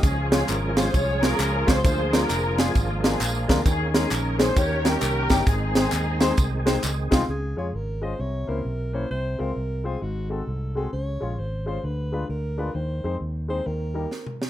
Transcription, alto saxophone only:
X:1
M:4/4
L:1/8
Q:"Swing" 1/4=132
K:Ab
V:1 name="Alto saxophone"
z8 | z8 | z8 | z8 |
A A B c d B2 c | c B2 A _G =A2 A | d2 c c =B2 _B2 | c2 z c B3 z |]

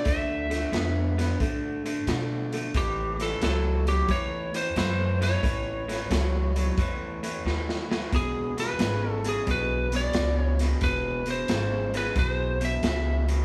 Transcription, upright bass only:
X:1
M:4/4
L:1/8
Q:"Swing" 1/4=89
K:A
V:1 name="Upright bass" clef=bass
D,,2 =F,,2 A,,2 B,,2 | A,,,2 C,,2 E,,2 F,,2 | A,,,2 C,,2 E,,2 ^D,,2 | E,,,2 G,,,2 B,,,2 C,,2 |
E,,,2 G,,,2 B,,,2 C,,2 |]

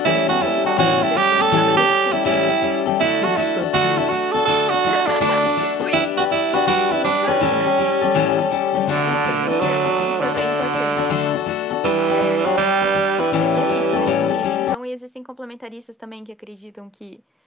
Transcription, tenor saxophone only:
X:1
M:4/4
L:1/8
Q:"Swing" 1/4=163
K:D
V:1 name="Tenor saxophone"
E F E F F E G A- | A G2 E E3 z | E F E z F E F A | A F2 D D3 z |
E F E F F E D C- | C6- C z | D,3 E, F,3 D, | D,6 z2 |
E,3 F, G,3 E, | E,6 z2 |]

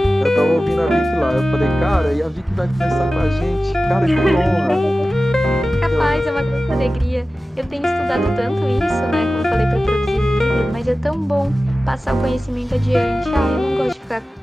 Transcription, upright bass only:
X:1
M:4/4
L:1/8
Q:"Swing" 1/4=189
K:Cm
V:1 name="Upright bass" clef=bass
G,,4 D,,4 | C,,4 E,,2- (3E,, B,, G,, | C,,4 G,,,4 | C,,4 G,,4 |
C,,3 _D,, G,,,3 z | C,,4 E,,4 | F,,3 ^F,, A,,3 F,, | F,,4 C,,2 _D,,2 |
C,,3 _D,, E,,2 G,,2 | C,,3 z G,,,4 | A,,,2 G,,,2 E,,4 |]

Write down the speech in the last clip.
eu tava ouvindo a Vicky lá. Eu falei, cara, e a Vicky vai conversar com a gente? Cara, que honra! Capaz, é uma grande alegria. Eu tenho estudado tanto isso, né? Como eu falei, para produzir o livro, mas é tão bom passar o conhecimento adiante. Ah, eu não gosto de ficar